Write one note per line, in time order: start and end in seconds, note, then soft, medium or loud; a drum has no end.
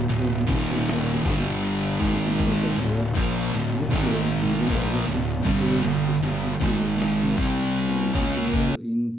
0.09 0.46 D1 medium
0.09 0.40 D2 medium
0.09 0.40 A2 medium
0.09 ride medium
0.46 1.21 D#1 medium
0.46 1.23 D#2 medium
0.46 1.23 A#2 loud
0.46 1.24 D#3 medium
0.46 kick loud
0.46 ride medium
0.87 snare loud
0.87 ride medium
1.24 1.98 G1 medium
1.24 1.99 G2 medium
1.24 2.00 D3 loud
1.24 2.01 G3 loud
1.24 kick loud
1.24 ride medium
1.63 ride medium
2.00 2.74 G#1 loud
2.00 2.76 G#2 loud
2.00 2.76 D#3 medium
2.00 2.77 G#3 loud
2.00 kick loud
2.00 ride medium
2.39 kick loud
2.39 ride loud
2.77 3.13 D1 medium
2.77 3.08 D2 medium
2.77 3.08 A2 medium
2.77 ride medium
3.14 3.52 A#1 loud
3.14 3.52 A#2 medium
3.14 3.53 F3 medium
3.14 3.54 A#3 loud
3.14 kick loud
3.14 ride medium
3.54 3.90 D1 medium
3.54 3.85 D2 medium
3.54 3.86 A2 medium
3.54 ride medium
3.91 4.66 G#1 medium
3.91 4.67 G#2 medium
3.91 4.68 D#3 medium
3.91 4.68 G#3 loud
3.91 kick loud
3.91 ride loud
3.96 snare loud
4.32 ride medium
4.68 5.05 A#1 medium
4.68 5.06 A#2 medium
4.68 5.06 F3 medium
4.68 5.06 A#3 medium
4.68 kick loud
4.68 ride medium
5.06 5.44 D1 medium
5.06 5.38 D2 medium
5.06 5.38 A2 medium
5.06 ride medium
5.43 5.82 G1 loud
5.43 5.81 G2 medium
5.43 5.81 D3 medium
5.43 5.83 G3 loud
5.43 kick loud
5.43 ride loud
5.82 6.20 G1 medium
5.82 6.14 G2 medium
5.82 6.14 D3 medium
5.82 ride medium
6.21 6.59 G1 medium
6.21 6.53 G2 medium
6.21 6.53 D3 medium
6.21 ride medium
6.59 7.34 G#1 medium
6.59 7.36 G#2 medium
6.59 7.36 D#3 loud
6.59 7.37 G#3 loud
6.59 kick loud
6.59 ride medium
6.99 snare loud
6.99 ride medium
7.37 8.11 C2 medium
7.37 8.13 C3 medium
7.37 8.14 G3 loud
7.37 8.14 C4 loud
7.37 kick loud
7.37 ride medium
7.76 ride medium
8.14 8.76 C#2 loud
8.14 8.76 C#3 medium
8.14 8.76 G#3 medium
8.14 8.76 C#4 medium
8.14 kick loud
8.14 ride medium
8.53 kick loud
8.53 ride loud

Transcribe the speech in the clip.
unseren Bienenstöcken auf Hotels. Das ist doch eine sehr schwierige Umgebung, eigentlich viele unterschiedliche Menschen, äh, die da in